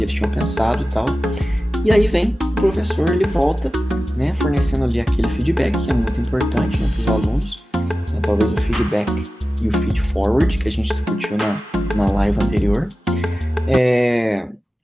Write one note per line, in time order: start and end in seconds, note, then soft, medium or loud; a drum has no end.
0.07 0.51 C#2 loud
0.07 shaker medium
0.24 cross-stick medium
0.24 shaker soft
0.41 0.54 F3 medium
0.41 0.54 G#3 medium
0.41 0.54 C#4 medium
0.41 0.54 G#4 medium
0.41 closed hi-hat medium
0.41 shaker medium
0.57 1.01 C2 medium
0.57 cross-stick loud
0.57 shaker medium
0.74 cross-stick medium
0.74 shaker medium
0.91 shaker medium
1.07 1.37 C#2 medium
1.07 1.14 C#4 medium
1.07 1.14 F4 loud
1.07 closed hi-hat medium
1.07 shaker soft
1.24 1.37 F3 medium
1.24 1.37 G#3 medium
1.24 1.37 C#4 medium
1.24 1.37 G#4 medium
1.24 cross-stick medium
1.24 shaker medium
1.41 1.85 A#1 loud
1.41 kick loud
1.41 shaker medium
1.57 shaker soft
1.74 1.80 C4 medium
1.74 1.81 F4 loud
1.74 closed hi-hat medium
1.74 shaker medium
1.90 2.35 A#1 loud
1.90 2.04 F3 medium
1.90 2.04 A#3 medium
1.90 2.04 C4 medium
1.90 2.04 G#4 medium
1.90 kick loud
1.90 shaker medium
2.08 shaker medium
2.24 shaker medium
2.40 2.70 A#1 medium
2.40 2.47 C4 medium
2.40 2.47 D#4 loud
2.40 closed hi-hat medium
2.40 shaker soft
2.57 2.71 F3 medium
2.57 2.71 A#3 medium
2.57 2.71 C4 medium
2.57 2.71 D#4 medium
2.57 cross-stick medium
2.57 shaker medium
2.74 3.18 D#2 loud
2.74 shaker medium
2.90 cross-stick medium
2.90 shaker soft
3.07 3.20 F#3 medium
3.07 3.21 A#3 medium
3.07 3.21 D#4 medium
3.07 3.21 F#4 loud
3.07 closed hi-hat medium
3.07 shaker medium
3.24 3.68 A#1 medium
3.24 kick medium
3.24 cross-stick loud
3.24 shaker medium
3.41 shaker medium
3.57 shaker medium
3.74 4.03 C2 loud
3.74 3.81 D#4 medium
3.74 3.81 F#4 medium
3.74 closed hi-hat medium
3.74 shaker soft
3.90 4.04 F#3 medium
3.90 4.04 A#3 medium
3.90 4.04 D#4 medium
3.90 4.04 F#4 medium
3.90 shaker medium
4.07 4.51 C#2 loud
4.07 shaker medium
4.24 shaker soft
4.40 4.47 C#4 medium
4.40 4.47 F4 loud
4.40 closed hi-hat medium
4.40 shaker medium
4.57 5.01 C#2 loud
4.57 4.71 F3 medium
4.57 4.71 G#3 medium
4.57 4.71 C#4 medium
4.57 4.71 G#4 medium
4.57 kick loud
4.57 shaker medium
4.74 shaker medium
4.90 shaker medium
5.07 5.37 C2 loud
5.07 5.14 C#4 medium
5.07 5.14 F4 medium
5.07 kick medium
5.07 closed hi-hat medium
5.07 shaker soft
5.24 5.37 F3 medium
5.24 5.37 G#3 medium
5.24 5.37 C#4 medium
5.24 5.37 D#4 medium
5.24 cross-stick medium
5.24 shaker medium
5.41 5.85 C#2 loud
5.41 shaker medium
5.57 cross-stick medium
5.57 shaker soft
5.74 5.87 F3 medium
5.74 5.87 G#3 medium
5.74 5.87 C#4 medium
5.74 5.87 F4 medium
5.74 closed hi-hat medium
5.74 shaker medium
5.90 6.35 C2 medium
5.90 kick medium
5.90 cross-stick loud
5.90 shaker medium
6.07 cross-stick medium
6.07 shaker medium
6.24 shaker medium
6.40 6.70 C#2 medium
6.40 6.47 C#4 medium
6.40 6.47 D#4 medium
6.40 cross-stick medium
6.40 closed hi-hat medium
6.40 shaker soft
6.57 6.70 F3 medium
6.57 6.71 G#3 medium
6.57 6.71 C#4 medium
6.57 6.71 D#4 medium
6.57 cross-stick loud
6.57 shaker medium
6.74 7.18 A#1 loud
6.74 kick loud
6.74 crash loud
6.74 shaker medium
6.90 shaker soft
7.07 7.21 F3 medium
7.07 7.21 A#3 medium
7.07 7.21 C4 medium
7.07 7.21 F4 loud
7.07 closed hi-hat medium
7.07 shaker medium
7.24 7.38 A#1 medium
7.24 kick loud
7.24 shaker medium
7.41 shaker medium
7.57 shaker medium
7.74 8.03 F2 medium
7.74 7.87 F3 medium
7.74 7.87 A#3 medium
7.74 7.87 C4 medium
7.74 7.87 F4 medium
7.74 closed hi-hat medium
7.74 shaker medium
7.90 cross-stick medium
7.90 shaker medium
8.07 8.51 D#2 loud
8.07 shaker medium
8.24 cross-stick loud
8.24 shaker medium
8.40 8.54 F#3 medium
8.40 8.54 A#3 medium
8.40 8.54 D#4 medium
8.40 8.54 F#4 loud
8.40 closed hi-hat medium
8.40 shaker medium
8.57 8.87 C#2 medium
8.57 kick medium
8.57 cross-stick loud
8.57 shaker medium
8.74 clap medium
8.74 shaker medium
8.91 shaker medium
9.07 9.22 D#2 medium
9.07 9.21 F#3 medium
9.07 9.21 A#3 medium
9.07 9.21 D#4 medium
9.07 9.21 F#4 loud
9.07 closed hi-hat medium
9.07 shaker soft
9.24 shaker medium
9.41 10.37 C#2 loud
9.41 shaker medium
9.57 shaker medium
9.74 9.87 F3 medium
9.74 9.87 G#3 medium
9.74 9.87 C#4 medium
9.74 9.87 F4 loud
9.74 closed hi-hat medium
9.74 shaker medium
9.90 kick loud
9.90 shaker medium
10.08 shaker medium
10.24 shaker medium
10.40 10.70 C2 medium
10.40 10.54 F3 medium
10.40 10.54 G#3 medium
10.40 10.54 C#4 medium
10.40 10.54 G#4 loud
10.40 kick loud
10.40 closed hi-hat medium
10.40 shaker medium
10.57 shaker medium
10.74 11.03 C#2 loud
10.74 shaker medium
10.90 cross-stick loud
10.90 shaker medium
11.07 11.21 F3 medium
11.07 11.21 G#3 medium
11.07 11.21 C#4 medium
11.07 11.21 F4 loud
11.07 closed hi-hat medium
11.07 shaker medium
11.24 cross-stick loud
11.24 shaker medium
11.41 cross-stick medium
11.41 clap medium
11.41 shaker medium
11.57 shaker medium
11.74 12.03 G#1 medium
11.74 11.87 F3 medium
11.74 11.87 G#3 medium
11.74 11.87 C#4 medium
11.74 11.87 F4 medium
11.74 closed hi-hat medium
11.74 shaker soft
11.90 cross-stick loud
11.90 shaker medium
12.07 12.51 A#1 loud
12.07 kick loud
12.07 shaker medium
12.24 shaker soft
12.40 12.54 F3 medium
12.40 12.54 A#3 medium
12.40 12.54 C4 medium
12.40 12.54 F4 loud
12.40 closed hi-hat medium
12.40 shaker medium
12.57 12.72 A#1 medium
12.57 kick loud
12.57 shaker medium
12.74 shaker medium
12.90 shaker medium
13.07 13.37 F2 medium
13.07 13.20 F3 medium
13.07 13.21 A#3 medium
13.07 13.21 C4 medium
13.07 13.21 F4 loud
13.07 closed hi-hat medium
13.07 shaker soft
13.24 cross-stick loud
13.24 shaker medium
13.40 13.78 D#2 loud
13.40 shaker medium
13.57 cross-stick medium
13.57 shaker medium
13.74 13.78 F#3 medium
13.74 13.78 A#3 medium
13.74 13.78 D#4 medium
13.74 13.78 F#4 loud
13.74 closed hi-hat medium
13.74 shaker medium